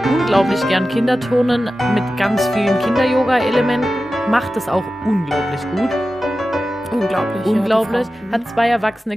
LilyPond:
<<
  \new Staff \with { instrumentName = "Grand piano" } { \time 3/4 \key bes \lydian \tempo 4 = 102 <c' a'>16 <a f'>16 <bes g'>16 <ees' bes'>16 <ees' c''>4. r8 | \key a \mixolydian <b' fis''>8. <g' e''>16 <fis' d''>16 <g' e''>16 <fis' d''>16 <e' cis''>16 <d' b'>8. <cis' a'>16 | <d' b'>8 <cis' a'>8 <e' cis''>4. r8 | <a' fis''>8. <g' e''>16 <fis' d''>8 <d' b'>16 <e' cis''>16 <d' b'>8. <fis' d''>16 |
<e' cis''>2~ <e' cis''>8 r8 | }
  \new Staff \with { instrumentName = "Grand piano" } { \clef bass \time 3/4 \key bes \lydian <c, c>8 c8 c8 c8 bes,8 bes,8 | \key a \mixolydian <b,, b,>8 b,8 b,8 b,8 g,8 g,8 | <g,, g,>8 g,8 g,8 g,8 g,8 g,8 | <fis,, fis,>8 fis,8 fis,8 fis,8 g,8 g,8 |
<a, a cis'>4 e,4 a,,4 | }
>>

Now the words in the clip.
unglaublich gern Kinderturnen mit ganz vielen Kinder-Yoga-Elementen. Macht es auch unglaublich gut. Unglaublich. Unglaublich. Ja, Frau. Hat zwei erwachsene